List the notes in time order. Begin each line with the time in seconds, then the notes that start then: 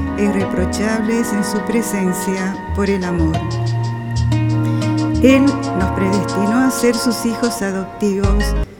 Already playing: F#3 G#3 C#4 D#4 B4 A#5
0.06 G#3 B3 D#4 F#4 B4
0.25 tabla na, tabla tin, shaker
0.38 G#3 B3 D#4 F#4 B4, shaker
0.57 tabla tin, tabla ge, shaker
0.74 tabla na
0.90 tabla tin, shaker
1.05 shaker
1.23 shaker
1.55 shaker
1.71 shaker
1.88 shaker
2.03 G#3 B3 D#4 F#4 B4, tabla tin
2.21 shaker
2.36 G#3 B3 D#4 F#4 B4, shaker
2.54 tabla tin, shaker
2.69 tabla ge
2.85 tabla tin, shaker
3.01 A#2 A#3 C#4 F4, tabla na, shaker
3.18 tabla tin, tabla ge, shaker
3.25 A#3
3.34 F4, tabla na
3.50 tabla na, tabla tin, shaker
3.66 shaker
3.83 shaker
3.89 C#5
4.16 tabla ge, shaker
4.32 D#4, shaker
4.48 A#3 C#4 F4, tabla tin, shaker
4.82 D#4, shaker
4.91 F4
4.96 A#3 C#4 F4, shaker
5.14 tabla ge, shaker
5.29 A#3 C#4 F4
5.47 tabla na, tabla tin, shaker
5.61 A#3 C#4 F4, shaker
5.79 tabla tin, tabla ge, shaker
5.94 tabla na
6.13 shaker
6.28 shaker
6.45 shaker
6.78 shaker
6.93 shaker
7.10 shaker
7.25 A#3 C#4 F4, tabla tin
7.43 shaker
8.23 G#1 F#3 G#3 B3 D#4 G#4, kick, shaker
8.40 C#4, claves, shaker
8.56 D#4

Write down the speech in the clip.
e irreprochables en su presencia por el amor. Él nos predestinó a ser sus hijos adoptivos